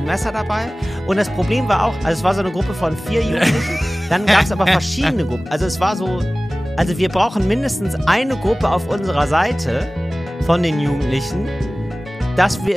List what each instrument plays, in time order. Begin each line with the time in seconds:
Already playing: fingered electric bass E1, steel-string acoustic guitar E2 B3 E4
0.06 clean electric guitar F#4 A4, closed hi-hat
0.22 kick, cross-stick, closed hi-hat, muted conga, low agogo, maracas
0.37 fingered electric bass E1, clean electric guitar G#4
0.50 steel-string acoustic guitar E2, clean electric guitar E4 G#4 B4, closed hi-hat, maracas
0.67 cross-stick, closed hi-hat, low agogo
0.82 fingered electric bass E1, steel-string acoustic guitar F#2, clean electric guitar G#4, kick, closed hi-hat, high conga, maracas
0.97 clean electric guitar B4
1.11 steel-string acoustic guitar G#2, clean electric guitar D#4 F#4 E5, closed hi-hat, muted conga, maracas
1.27 fingered electric bass G#1, clean electric guitar G#4, cross-stick, closed hi-hat, low agogo
1.41 fingered electric bass A1, steel-string acoustic guitar A2 C#4, clean electric guitar E4 G#4 C#5, kick, closed hi-hat, muted conga, maracas
1.57 clean electric guitar G#5
1.71 fingered electric bass C#2, steel-string acoustic guitar C#4, clean electric guitar A4, cross-stick, closed hi-hat, muted conga, low agogo, maracas
1.86 clean electric guitar E4 G#4 C#5, closed hi-hat
2.01 steel-string acoustic guitar G#3, kick, closed hi-hat, high conga, maracas
2.17 fingered electric bass G#1
2.31 steel-string acoustic guitar E3, cross-stick, closed hi-hat, low agogo, maracas
2.45 clean electric guitar F#4 A4, closed hi-hat
2.60 fingered electric bass B1, steel-string acoustic guitar B2 F#4, clean electric guitar F#4 B4, kick, cross-stick, closed hi-hat, muted conga, low agogo, maracas
2.77 clean electric guitar D#5
2.91 steel-string acoustic guitar D#4, closed hi-hat, high conga, low conga, maracas
3.06 fingered electric bass D#2, clean electric guitar B4 D#5, cross-stick, closed hi-hat, low agogo
3.21 steel-string acoustic guitar B3, clean electric guitar D#5, kick, closed hi-hat, high conga, maracas
3.37 clean electric guitar F#5
3.51 fingered electric bass D#2, steel-string acoustic guitar D#3, clean electric guitar B4, closed hi-hat, maracas
3.66 clean electric guitar D#5, cross-stick, closed hi-hat, low agogo
3.81 fingered electric bass E2, steel-string acoustic guitar E2 G#4, clean electric guitar B4, kick, closed hi-hat, muted conga, maracas
4.11 steel-string acoustic guitar B3, cross-stick, closed hi-hat, muted conga, high conga, low agogo, maracas
4.26 fingered electric bass E2, clean electric guitar B4, closed hi-hat
4.41 steel-string acoustic guitar G#3, kick, closed hi-hat, high conga, maracas
4.56 clean electric guitar G#5
4.70 fingered electric bass E2, steel-string acoustic guitar E3, cross-stick, closed hi-hat, low agogo, maracas
4.86 closed hi-hat
5.01 kick, cross-stick, closed hi-hat, muted conga, low agogo, maracas
5.16 fingered electric bass E2, clean electric guitar B4
5.30 steel-string acoustic guitar B2, clean electric guitar E5, closed hi-hat, maracas
5.46 cross-stick, closed hi-hat, low agogo
5.60 fingered electric bass E2, steel-string acoustic guitar B3, clean electric guitar B4, kick, closed hi-hat, high conga, maracas
5.76 clean electric guitar E5
5.89 steel-string acoustic guitar G#3, clean electric guitar G#5, closed hi-hat, muted conga, maracas
6.06 fingered electric bass B1, clean electric guitar B4, cross-stick, closed hi-hat, low agogo
6.19 fingered electric bass A1, steel-string acoustic guitar A2 G#4, clean electric guitar C#5, kick, closed hi-hat, muted conga, maracas
6.35 clean electric guitar G#5
6.50 fingered electric bass C#2, steel-string acoustic guitar C#4, clean electric guitar A4, cross-stick, closed hi-hat, muted conga, low agogo, maracas
6.65 clean electric guitar C#5, closed hi-hat
6.80 steel-string acoustic guitar G#3, kick, closed hi-hat, high conga, maracas
6.96 fingered electric bass G#1
7.10 steel-string acoustic guitar E3, cross-stick, closed hi-hat, low agogo, maracas
7.25 closed hi-hat
7.39 fingered electric bass B1, steel-string acoustic guitar B2 F#4, clean electric guitar B4, kick, cross-stick, closed hi-hat, muted conga, low agogo, maracas
7.55 clean electric guitar D#5
7.70 steel-string acoustic guitar D#4, closed hi-hat, low conga, maracas
7.85 fingered electric bass D#2, clean electric guitar B4, cross-stick, closed hi-hat, low agogo
7.99 steel-string acoustic guitar B3, clean electric guitar D#5, kick, closed hi-hat, high conga, maracas
8.15 clean electric guitar F#5
8.29 fingered electric bass G#1, steel-string acoustic guitar D#3, clean electric guitar B4 E5 G#5, closed hi-hat, muted conga, maracas
8.45 clean electric guitar D#5 F#5, kick, cross-stick, closed hi-hat, low agogo
8.60 fingered electric bass E2, steel-string acoustic guitar E2 G#4, clean electric guitar B4 E5, kick, closed hi-hat, muted conga, maracas
8.90 steel-string acoustic guitar B3, cross-stick, closed hi-hat, muted conga, high conga, low agogo, maracas
9.05 fingered electric bass E2, clean electric guitar B4, closed hi-hat
9.20 clean electric guitar G#4 B4, kick, closed hi-hat, high conga, maracas
9.36 clean electric guitar G#5
9.50 fingered electric bass E2, steel-string acoustic guitar E3, clean electric guitar B4, cross-stick, closed hi-hat, low agogo, maracas
9.66 clean electric guitar A4 C#5, closed hi-hat
9.80 kick, cross-stick, closed hi-hat, muted conga, low agogo, maracas
9.96 fingered electric bass E2, clean electric guitar B4
10.10 steel-string acoustic guitar B2, clean electric guitar G#4 B4 E5, closed hi-hat, maracas
10.26 cross-stick, closed hi-hat, low agogo
10.39 fingered electric bass E2, clean electric guitar B4, kick, closed hi-hat, high conga, maracas
10.55 clean electric guitar E5
10.70 steel-string acoustic guitar G#3, clean electric guitar F#4 A4 G#5, closed hi-hat, muted conga, maracas
10.85 fingered electric bass B1, clean electric guitar B4, cross-stick, closed hi-hat, low agogo
11.00 fingered electric bass A1, steel-string acoustic guitar A2 G#4, clean electric guitar G#4 B4 C#5, kick, closed hi-hat, muted conga, maracas
11.15 clean electric guitar G#5
11.30 fingered electric bass C#2, steel-string acoustic guitar C#4, cross-stick, closed hi-hat, muted conga, low agogo, maracas
11.45 clean electric guitar G#4 B4 C#5, closed hi-hat
11.60 steel-string acoustic guitar G#2, kick, closed hi-hat, high conga, maracas
11.76 fingered electric bass A1
11.90 steel-string acoustic guitar A2, cross-stick, closed hi-hat, low agogo
12.05 clean electric guitar A4 C#5, closed hi-hat
12.20 fingered electric bass B1, steel-string acoustic guitar B2 F#4, clean electric guitar B4 D#5, kick, cross-stick, closed hi-hat, muted conga, low agogo, maracas
12.36 clean electric guitar D#5
12.50 steel-string acoustic guitar D#4, closed hi-hat, high conga, low conga, maracas
12.59 clean electric guitar G#5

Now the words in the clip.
ein Messer dabei. Und das Problem war auch, also es war so eine Gruppe von vier Jugendlichen. Dann gab es aber verschiedene Gruppen. Also es war so, also wir brauchen mindestens eine Gruppe auf unserer Seite von den Jugendlichen, dass wir